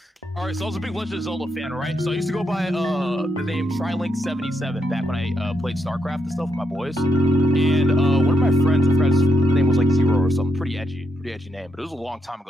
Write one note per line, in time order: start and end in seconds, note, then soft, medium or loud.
0.23 1.77 F#2 medium
0.41 0.70 D#4 medium
0.60 0.88 A#3 soft
0.77 0.95 G#3 soft
0.95 1.23 A#3 soft
1.13 1.40 D#4 medium
1.29 1.57 A#3 medium
1.47 1.75 D#4 soft
1.64 1.81 C#3 medium
1.82 3.32 D#3 medium
1.99 2.26 F4 medium
2.16 2.44 F#3 medium
2.34 2.51 F3 medium
2.51 2.78 F#3 medium
2.67 2.95 F4 medium
2.84 3.12 F#3 medium
3.02 3.29 F4 medium
3.18 3.36 D#4 medium
3.36 4.40 G#2 medium
3.53 3.81 C4 medium
3.71 3.99 A#3 medium
3.88 4.06 G#3 medium
4.06 4.35 A#3 medium
4.24 4.43 C4 medium
4.42 5.02 C#3 medium
4.62 4.81 F#3 medium
4.82 5.01 F#3 medium
4.82 5.01 B3 medium
5.03 6.93 F#2 medium
5.24 5.59 A#3 medium
5.45 5.79 F3 medium
5.66 5.88 D#3 soft
5.87 6.22 F3 soft
6.09 6.44 A#3 medium
6.31 6.67 F3 soft
6.53 6.89 A#3 soft
6.75 6.96 C#3 soft
6.97 7.07 F#2 medium
6.97 7.06 C#3 medium
6.97 7.06 A#3 medium
6.97 7.04 C#4 medium
6.97 7.05 D#4 medium
6.97 7.04 F#4 medium
7.04 7.17 F#2 medium
7.04 7.15 C#3 medium
7.04 7.16 A#3 medium
7.04 7.12 C#4 soft
7.04 7.13 D#4 soft
7.04 7.12 F#4 medium
7.12 7.23 C#3 medium
7.12 7.24 A#3 medium
7.12 7.20 C#4 medium
7.12 7.22 D#4 soft
7.12 7.19 F#4 medium
7.17 7.26 F#2 medium
7.17 7.28 C#4 medium
7.17 7.27 F#4 medium
7.22 7.31 C#3 medium
7.22 7.32 A#3 medium
7.22 7.30 D#4 soft
7.26 7.36 F#2 medium
7.26 7.35 C#4 medium
7.26 7.37 D#4 medium
7.26 7.34 F#4 medium
7.31 7.41 C#3 medium
7.31 7.40 A#3 medium
7.31 7.43 C#4 medium
7.31 7.40 F#4 medium
7.36 7.45 F#2 medium
7.36 7.45 D#4 soft
7.40 7.51 C#3 medium
7.40 7.48 A#3 medium
7.40 7.51 C#4 medium
7.40 7.47 F#4 medium
7.45 7.54 F#2 medium
7.45 7.57 A#3 medium
7.45 7.53 D#4 soft
7.45 7.55 F#4 soft
7.51 7.63 F#2 medium
7.51 7.60 C#3 medium
7.51 7.58 C#4 medium
7.51 7.62 D#4 soft
7.51 7.62 F#4 medium
7.57 7.70 C#3 medium
7.57 7.66 A#3 medium
7.57 7.66 C#4 medium
7.62 7.74 F#2 medium
7.62 7.74 A#3 medium
7.62 7.71 D#4 soft
7.62 7.69 F#4 medium
7.66 7.77 C#3 medium
7.66 7.74 C#4 soft
7.66 7.77 F#4 medium
7.71 7.84 F#2 medium
7.71 7.83 A#3 medium
7.71 7.81 C#4 medium
7.71 7.80 D#4 soft
7.77 7.86 C#3 medium
7.77 7.88 D#4 soft
7.77 7.84 F#4 medium
7.81 7.93 F#2 medium
7.81 7.90 A#3 medium
7.81 7.89 C#4 medium
7.81 7.91 F#4 medium
7.86 7.95 C#3 medium
7.86 7.98 A#3 medium
7.86 7.98 C#4 medium
7.86 7.96 D#4 soft
7.91 8.04 F#2 medium
7.91 7.98 F#4 soft
7.95 8.03 C#3 medium
7.95 8.06 A#3 medium
7.95 8.06 C#4 medium
7.95 8.04 D#4 medium
7.95 8.05 F#4 medium
8.03 8.13 F#2 medium
8.03 8.12 C#3 medium
8.03 8.15 A#3 medium
8.03 8.13 C#4 medium
8.03 8.13 D#4 soft
8.03 8.12 F#4 medium
8.12 8.22 F#2 medium
8.12 8.20 C#3 medium
8.12 8.23 A#3 medium
8.12 8.20 C#4 soft
8.12 8.21 D#4 medium
8.12 8.18 F#4 medium
8.18 8.29 C#3 medium
8.18 8.28 C#4 medium
8.18 8.30 D#4 soft
8.18 8.25 F#4 medium
8.22 8.32 F#2 medium
8.22 8.31 A#3 medium
8.22 8.31 F#4 medium
8.28 8.41 F#2 medium
8.28 8.38 C#3 medium
8.28 8.39 A#3 medium
8.28 8.37 C#4 soft
8.28 8.37 D#4 soft
8.28 8.38 F#4 medium
8.37 8.50 F#2 medium
8.37 8.47 C#3 medium
8.37 8.48 A#3 medium
8.37 8.45 C#4 medium
8.37 8.46 D#4 soft
8.37 8.45 F#4 medium
8.45 8.55 C#3 medium
8.45 8.56 A#3 medium
8.45 8.53 C#4 soft
8.45 8.54 D#4 soft
8.45 8.52 F#4 medium
8.50 8.60 F#2 medium
8.50 8.59 C#4 medium
8.50 8.61 D#4 soft
8.50 8.60 F#4 medium
8.55 8.64 C#3 medium
8.55 8.65 A#3 medium
8.59 8.71 F#2 medium
8.59 8.67 C#4 medium
8.59 8.70 D#4 medium
8.59 8.67 F#4 medium
8.64 8.73 C#3 medium
8.64 8.75 A#3 medium
8.64 8.75 C#4 medium
8.64 8.75 F#4 medium
8.70 8.80 F#2 medium
8.70 8.82 C#3 medium
8.70 8.79 D#4 soft
8.75 8.82 A#3 medium
8.75 8.83 C#4 soft
8.75 8.87 D#4 soft
8.75 8.82 F#4 medium
8.80 8.91 F#2 medium
8.80 8.90 C#3 soft
8.80 8.91 A#3 medium
8.80 8.90 C#4 medium
8.80 8.90 F#4 medium
8.87 8.99 C#3 medium
8.87 8.98 C#4 soft
8.87 8.95 D#4 soft
8.87 8.97 F#4 medium
8.91 9.01 F#2 medium
8.91 8.99 A#3 medium
8.95 9.06 A#3 medium
8.95 9.05 C#4 medium
8.95 9.03 D#4 soft
8.95 9.04 F#4 medium
8.99 9.12 F#2 medium
8.99 9.08 C#3 medium
9.03 9.14 A#3 medium
9.03 9.13 C#4 medium
9.03 9.12 D#4 soft
9.03 9.12 F#4 medium
9.08 9.21 F#2 medium
9.08 9.16 C#3 medium
9.12 9.23 A#3 medium
9.12 9.22 C#4 medium
9.12 9.20 D#4 soft
9.12 9.19 F#4 medium
9.16 9.25 C#3 medium
9.16 9.29 D#4 soft
9.16 9.27 F#4 medium
9.21 9.32 F#2 medium
9.21 9.34 C#3 medium
9.21 9.31 A#3 medium
9.21 9.30 C#4 soft
9.27 9.38 C#4 medium
9.27 9.37 D#4 medium
9.27 9.34 F#4 medium
9.31 9.42 F#2 medium
9.31 9.43 C#3 soft
9.31 9.40 A#3 medium
9.31 9.42 F#4 soft
9.37 9.49 A#3 medium
9.37 9.45 C#4 soft
9.37 9.47 D#4 soft
9.42 9.53 F#2 medium
9.42 9.51 C#3 medium
9.42 9.52 C#4 medium
9.42 9.50 F#4 medium
9.47 9.61 C#3 medium
9.47 9.57 A#3 medium
9.47 9.56 D#4 soft
9.47 9.57 F#4 medium
9.52 9.61 F#2 medium
9.52 9.60 C#4 medium
9.52 9.64 D#4 soft
9.57 9.66 A#3 medium
9.57 9.67 C#4 medium
9.57 9.64 F#4 medium
9.61 9.71 F#2 medium
9.61 9.70 C#3 medium
9.61 9.70 D#4 soft
9.61 9.72 F#4 medium
9.66 9.73 A#3 medium
9.66 9.75 C#4 soft
9.70 9.81 F#2 medium
9.70 9.80 C#3 medium
9.70 9.83 A#3 medium
9.70 9.78 D#4 soft
9.70 9.79 F#4 medium
9.75 9.83 C#4 medium
9.75 9.86 D#4 soft
9.79 9.90 F#2 medium
9.79 9.90 C#3 medium
9.79 9.91 A#3 medium
9.79 9.90 C#4 medium
9.79 9.87 F#4 soft
9.86 9.99 F#2 medium
9.86 9.99 C#3 medium
9.86 9.95 D#4 soft
9.86 9.93 F#4 medium
9.90 10.00 A#3 medium
9.90 9.98 C#4 medium
9.90 10.01 F#4 medium
9.95 10.06 C#4 soft
9.95 10.04 D#4 soft
9.99 10.09 F#2 medium
9.99 10.08 C#3 medium
9.99 10.09 A#3 medium
9.99 10.08 F#4 medium
10.04 10.14 C#4 medium
10.04 10.12 D#4 soft
10.08 10.19 F#2 medium
10.08 10.19 C#3 medium
10.08 10.19 A#3 medium
10.08 10.15 F#4 soft
10.12 10.19 C#4 soft
10.12 10.19 D#4 soft
10.12 10.19 F#4 medium